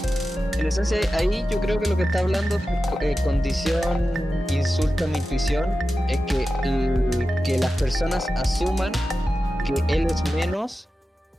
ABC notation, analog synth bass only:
X:1
M:4/4
L:1/16
Q:1/4=91
K:Fm
V:1 name="Analog synth bass" clef=bass
E,,, z E,,, B,,,2 z B,,, E,,,3 z E,,4 z | F,,, z F,,, C,,2 z C,, F,,,3 z F,,4 z | F,,, z F,,, C,,2 z C,, F,,,3 z F,,4 z | E,,, z E,,, B,,,2 z B,,, E,,,3 z E,,4 z |]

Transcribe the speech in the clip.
En esencia, ahí yo creo que lo que está hablando de eh, condición insulta mi intuición es que, el- que las personas asuman que él es menos